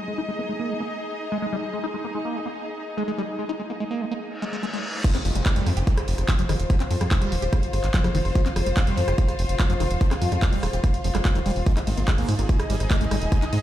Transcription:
Already playing: D#4 G#4 D#5
0.08 G#3
0.18 D#4
0.28 G#3
0.39 A#3
0.49 G#3
0.60 A#3
0.70 G3
0.80 A#3
1.32 G#3
1.42 G#3
1.53 G3
1.73 G#3
1.84 D#4
1.94 G#3
2.04 A#3
2.15 G#3
2.25 A#3
2.35 G3
2.46 A#3
2.97 G#3
3.08 G#3
3.18 G3
3.39 G#3
3.49 D#4
3.60 G#3
3.70 A#3
3.80 G#3
3.91 A#3
4.01 G3
4.11 A#3
4.22 reverse cymbal
4.42 G#3
4.53 G#3
4.63 G#3
4.73 G#3
5.04 F3 F4, kick, closed hi-hat, crash, downlifter
5.15 C4, cross-stick, clap, closed hi-hat
5.25 F1 F3, open hi-hat
5.32 F1 G3 C5, closed hi-hat
5.46 F3, kick, cross-stick, clap, closed hi-hat
5.56 F1 G3, closed hi-hat
5.66 F2 D#3, cross-stick, open hi-hat
5.77 F1 G4, closed hi-hat
5.87 kick, closed hi-hat
5.98 cross-stick, closed hi-hat
6.08 F1, open hi-hat
6.18 F1 F5, cross-stick, closed hi-hat
6.29 F3, kick, clap, closed hi-hat
6.39 F1 F3, closed hi-hat
6.49 F1 D#3, cross-stick, open hi-hat
6.60 D#1, closed hi-hat
6.70 F3, kick, cross-stick, closed hi-hat
6.80 C4, clap, closed hi-hat
6.91 F2 F3, open hi-hat
7.01 F2 G3, cross-stick, closed hi-hat
7.11 F3, kick, clap, closed hi-hat
7.22 D#1 G3, cross-stick, closed hi-hat
7.32 D#1 D#3, open hi-hat
7.42 D#1 G4, closed hi-hat
7.53 kick, cross-stick, closed hi-hat
7.63 closed hi-hat
7.73 G1, cross-stick, open hi-hat
7.84 G1, clap, closed hi-hat
7.94 F3, kick, clap, closed hi-hat
8.04 F1 F3, cross-stick, closed hi-hat
8.15 F1 D#3, open hi-hat
8.25 F1, cross-stick, open hi-hat
8.35 F3, kick, closed hi-hat
8.46 C4, clap, closed hi-hat
8.56 F1 F3, cross-stick, open hi-hat
8.66 F1 G3, closed hi-hat
8.77 F3, kick, cross-stick, clap, closed hi-hat
8.87 F1 G3, closed hi-hat
8.97 F2 D#3, open hi-hat
9.08 F1 G4, cross-stick, closed hi-hat
9.18 kick, closed hi-hat
9.29 cross-stick, closed hi-hat
9.39 F1, open hi-hat
9.49 F1, closed hi-hat
9.59 F3, kick, cross-stick, clap, closed hi-hat
9.70 F1 F3, closed hi-hat
9.80 F1 D#3, cross-stick, open hi-hat
9.91 D#1, closed hi-hat
10.01 F3, kick, closed hi-hat
10.11 C4, cross-stick, clap, closed hi-hat
10.22 F2 F3, open hi-hat
10.32 F2 G3, cross-stick, closed hi-hat
10.42 F3, kick, clap, closed hi-hat
10.53 D#1 G3, closed hi-hat
10.63 D#1 D#3, cross-stick, open hi-hat
10.73 D#1 G4, closed hi-hat
10.84 kick, cross-stick, closed hi-hat
10.94 closed hi-hat
11.04 F1 F3, open hi-hat
11.15 F1 G3, cross-stick, clap, closed hi-hat
11.25 F3, kick, clap, closed hi-hat
11.35 D#1 D#3, cross-stick, closed hi-hat
11.46 D#1 G3, open hi-hat
11.56 D#1, open hi-hat
11.66 G#3 D#4, kick, closed hi-hat
11.77 D#4, cross-stick, clap, closed hi-hat
11.87 G#1 G#3, open hi-hat, ride
11.97 G#1 A#3, closed hi-hat
12.08 G#3, kick, cross-stick, clap, closed hi-hat
12.17 G#1 A#3 G#4, closed hi-hat
12.29 G#2 G3, cross-stick, open hi-hat, ride
12.39 G#1 A#3, closed hi-hat
12.49 kick, closed hi-hat
12.56 D#5, cross-stick, closed hi-hat
12.70 G#1 G3, open hi-hat, ride
12.80 G#1, cross-stick, closed hi-hat
12.91 G#3, kick, clap, closed hi-hat
13.01 G#1 G#3, closed hi-hat
13.11 G#1 G3, cross-stick, open hi-hat, ride
13.22 D#1, closed hi-hat
13.32 G#3, kick, cross-stick, closed hi-hat
13.42 D#4, clap, closed hi-hat
13.53 G#2 G#3, open hi-hat, ride

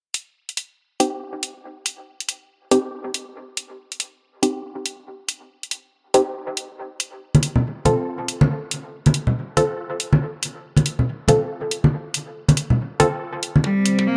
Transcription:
0.14 closed hi-hat
0.49 closed hi-hat
0.57 closed hi-hat
1.00 C4 D#4 G4, closed hi-hat
1.43 closed hi-hat
1.86 closed hi-hat
2.20 closed hi-hat
2.29 closed hi-hat
2.71 C4 D#4 G4, closed hi-hat
3.14 closed hi-hat
3.57 closed hi-hat
3.92 closed hi-hat
4.00 closed hi-hat
4.43 C4 D#4 G4, closed hi-hat
4.86 closed hi-hat
5.29 closed hi-hat
5.63 closed hi-hat
5.71 closed hi-hat
6.14 C4 D#4 G4, closed hi-hat
6.57 closed hi-hat
7.00 closed hi-hat
7.35 closed hi-hat, high conga
7.43 closed hi-hat
7.56 low conga
7.85 C4 F4 A4, closed hi-hat, high conga, low conga
8.28 closed hi-hat
8.41 high conga
8.71 closed hi-hat
9.06 closed hi-hat, high conga
9.14 closed hi-hat
9.27 low conga
9.57 C4 F4 A4, closed hi-hat, high conga
10.00 closed hi-hat
10.13 high conga
10.43 closed hi-hat
10.77 closed hi-hat, high conga
10.86 closed hi-hat
10.99 low conga
11.28 C4 F4 A4, closed hi-hat, high conga, low conga
11.71 closed hi-hat
11.84 high conga
12.14 closed hi-hat
12.49 closed hi-hat, high conga
12.57 closed hi-hat
12.70 low conga
13.00 C4 F4 A4, closed hi-hat, high conga
13.43 closed hi-hat
13.56 high conga
13.64 G3 C4 C5, kick
13.86 closed hi-hat
13.99 kick
14.07 A#3

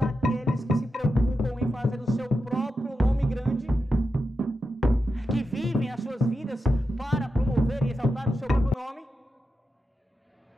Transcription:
0.01 taiko low-mid, taiko mid, high woodblock
0.24 taiko low-mid, taiko mid, taiko high, high woodblock
0.47 taiko low-mid, taiko mid, taiko high, high woodblock
0.59 taiko high
0.70 taiko low-mid, taiko mid, taiko high, high woodblock
0.94 high woodblock
1.04 taiko low-mid, taiko mid, taiko high
1.15 taiko, taiko low-mid, taiko high
1.28 taiko low-mid, taiko high
1.39 taiko low-mid
1.52 taiko high
1.61 taiko low-mid, taiko high
1.75 taiko high
1.85 taiko low-mid, taiko high
1.97 taiko high
2.08 taiko low-mid, taiko high
2.31 taiko low-mid, taiko high
2.44 taiko high
2.53 taiko high
2.66 taiko high
2.77 taiko high
2.89 taiko high
3.00 taiko, taiko mid, taiko high
3.11 taiko mid
3.23 taiko mid, taiko high
3.36 taiko high
3.46 taiko mid, taiko high
3.60 taiko high
3.69 taiko, taiko mid, taiko high
3.83 taiko high
3.92 taiko, taiko mid, taiko high
4.14 taiko mid, taiko high
4.28 taiko high
4.39 taiko high
4.51 taiko high
4.62 taiko high
4.74 taiko high
4.83 taiko, taiko low-mid, taiko high
5.07 taiko high
5.18 taiko high
5.29 taiko low-mid, taiko high
5.41 taiko high
5.53 taiko high
5.64 taiko low-mid
5.75 taiko low-mid, taiko high
5.98 taiko high
6.10 taiko high
6.21 taiko low-mid, taiko high
6.34 taiko high
6.44 taiko high
6.56 taiko high
6.66 taiko, taiko low-mid, taiko mid, taiko high
6.78 taiko high
6.90 taiko high
7.01 taiko high
7.13 taiko low-mid, taiko mid, taiko high
7.23 taiko high
7.35 taiko, taiko low-mid, taiko mid, taiko high
7.46 taiko low-mid, taiko mid, taiko high
7.57 taiko, taiko low-mid, taiko mid, taiko high
7.68 taiko high
7.81 taiko low-mid, taiko mid, taiko high
7.92 taiko high
8.04 taiko low-mid, taiko mid, taiko high
8.16 taiko high
8.26 taiko low-mid, taiko mid, taiko high
8.39 taiko high
8.49 taiko, taiko low-mid, taiko high, high woodblock
8.61 taiko low-mid, taiko high

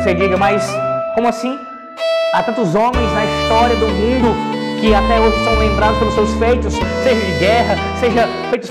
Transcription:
Already playing: E2 B2 E5
0.21 D5
0.36 C3 E5
0.68 E5
1.97 E5
2.93 D2 D3 F#4 A4 D5
3.58 D3 A3 D4 F#4
3.89 D4 F#4 B4
4.20 D3 A3 A4
4.24 D4 F#4
4.52 B4
4.85 A1 A2 C5
5.16 D5
5.51 C2 D3 A3 D4 F#4
5.82 C5
6.15 D2 D3 A3 D4 F#4
6.73 A#4
6.80 E2 F#3 B4 E5
7.01 G3
7.45 E3 G3 B3 E4
7.77 B3 E4 G4
8.09 E3 G3 B3 E4 F#4
8.43 G4

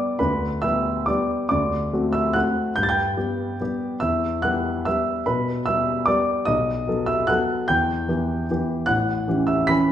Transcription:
Already playing: G3 B3 G4 D5 D6
0.19 D2 B4 B5
0.62 G3 B3 G4 E5 E6
1.06 G3 B3 G4 D5 D6
1.49 D2 D5 D6
1.93 A3 C4 F#4
2.13 E5 E6
2.33 A3 C4 F#4 F#5 F#6
2.76 G2 G6
2.83 A6
2.89 G5 G6
3.17 G3 B3 G4
3.61 G3 B3 G4
4.00 E2 E5 E6
4.42 G3 B3 G4 F#5 F#6
4.85 G3 B3 G4 E5 E6
5.26 B2 B4 B5
5.66 G3 B3 G4 E5 E6
6.06 G3 B3 G4 D5 D6
6.45 B1 D#5 D#6
6.88 F#3 B3 A4
7.06 E5 E6
7.27 F#3 B3 A4 F#5 F#6
7.68 E2 G5 G6
8.08 E3 B3 G4
8.51 E3 B3 G4
8.86 A1 F#5 F#6
9.28 E3 C#4 G4
9.47 E5 E6
9.67 E3 C#4 G4 B5 B6

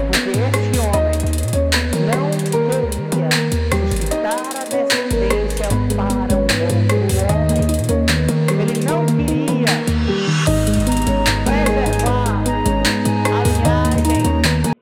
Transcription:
Already playing: G#1 C#4 C#5, downlifter
0.14 B3 B4, clap, closed hi-hat
0.34 G#2, closed hi-hat
0.54 G#3 G#4, cross-stick, closed hi-hat
0.74 D#2, closed hi-hat, open hi-hat
0.83 closed hi-hat
0.93 D#2 D#4 D#5, closed hi-hat
1.13 closed hi-hat
1.20 D#2, closed hi-hat
1.27 closed hi-hat
1.33 closed hi-hat
1.38 closed hi-hat
1.43 A#2, closed hi-hat
1.48 closed hi-hat
1.53 D#2 C#4 C#5, closed hi-hat
1.73 B3 B4, clap, closed hi-hat
1.93 D#3 A#3 A#4, closed hi-hat
2.13 G3 G4, cross-stick, closed hi-hat
2.33 closed hi-hat
2.39 closed hi-hat
2.46 closed hi-hat
2.52 A#3 A#4, closed hi-hat
2.72 A#3 A#4, closed hi-hat
2.82 C#2
2.92 closed hi-hat
2.97 D#3
3.12 D#3 B3 B4, closed hi-hat
3.32 A#3 A#4, clap, closed hi-hat
3.52 D#2, closed hi-hat
3.72 D#2 G3 G4, cross-stick, closed hi-hat
3.91 G#1, closed hi-hat
3.96 closed hi-hat
4.01 closed hi-hat
4.06 closed hi-hat
4.11 D#4 D#5, closed hi-hat
4.31 closed hi-hat
4.38 closed hi-hat
4.44 closed hi-hat
4.51 closed hi-hat
4.56 closed hi-hat
4.61 closed hi-hat
4.66 closed hi-hat
4.71 C#4 C#5, closed hi-hat
4.91 B3 B4, clap, closed hi-hat
5.11 G#1 A#3 A#4, closed hi-hat
5.30 G#3 G#4, cross-stick, closed hi-hat
5.50 closed hi-hat
5.57 closed hi-hat
5.64 closed hi-hat
5.70 G#2 B3 B4, closed hi-hat
5.90 G#3 B3 B4, closed hi-hat
6.10 B3, closed hi-hat
6.30 G#1 G#3 C#4 C#5, closed hi-hat
6.50 G#2 B3 B4, clap, closed hi-hat
6.70 G#2 G#3, closed hi-hat
6.89 G#3 G#4, cross-stick, closed hi-hat
7.09 D#2 G#2, closed hi-hat, open hi-hat
7.19 closed hi-hat
7.29 D#2 D#3 D#4 D#5, closed hi-hat
7.49 A#3, closed hi-hat
7.56 D#2, closed hi-hat
7.62 closed hi-hat
7.69 D#4, closed hi-hat
7.74 closed hi-hat
7.79 A#2, closed hi-hat
7.84 closed hi-hat
7.89 D#2 A#3 C#4 C#5, closed hi-hat
8.09 D#3 B3 B4, clap, closed hi-hat
8.28 D#3 A#3 A#4, closed hi-hat
8.48 G3 G4, cross-stick, closed hi-hat
8.68 D#3, closed hi-hat
8.75 closed hi-hat
8.82 closed hi-hat
8.88 D#3 A#3 A#4, closed hi-hat
9.08 A#3 A#4, closed hi-hat
9.18 C#2
9.28 D#4, closed hi-hat
9.33 D#3
9.48 D#3 A#3 B3 B4, closed hi-hat
9.68 D#3 A#3 A#4, clap, closed hi-hat, reverse cymbal
9.87 D#2 A#3, closed hi-hat
10.07 G3 G4
10.27 D#3
10.47 G#1 G#2 B3 D#4 G#4 D#5, closed hi-hat, crash
10.67 G#3, closed hi-hat
10.74 G#1, closed hi-hat
10.80 closed hi-hat
10.87 B3 A#5, closed hi-hat
10.92 closed hi-hat
10.97 closed hi-hat
11.02 closed hi-hat
11.07 G#1 G#3 C#4 C#5, closed hi-hat
11.27 G#2 B3 B4, clap, closed hi-hat
11.46 G#1 G#3 A#3 A#4 G#5, closed hi-hat
11.66 G#3 G#4, cross-stick, closed hi-hat
11.86 G#2, closed hi-hat
11.93 closed hi-hat
11.99 closed hi-hat
12.06 G#2 B3 B4, closed hi-hat
12.26 G#3 B3 B4, closed hi-hat
12.46 B3 A#5, closed hi-hat
12.65 G#1 G#3 C#4 C#5, closed hi-hat
12.85 G#2 B3 B4, clap, closed hi-hat
13.05 G#2 G#3 G#5, closed hi-hat
13.25 G#3 G#4, cross-stick, closed hi-hat
13.45 D#2 G#2, closed hi-hat, open hi-hat
13.55 closed hi-hat
13.65 D#2 D#3 G3 D#4 A#4 D#5 A#5, closed hi-hat
13.85 A#3, closed hi-hat
13.91 D#2, closed hi-hat
13.98 closed hi-hat
14.05 D#4 A#5, closed hi-hat
14.10 closed hi-hat
14.15 A#2, closed hi-hat
14.20 closed hi-hat
14.25 D#2 A#3 C#4 C#5, closed hi-hat
14.44 D#3 B3 B4, clap, closed hi-hat
14.64 D#3 A#3 A#4 G#5, closed hi-hat

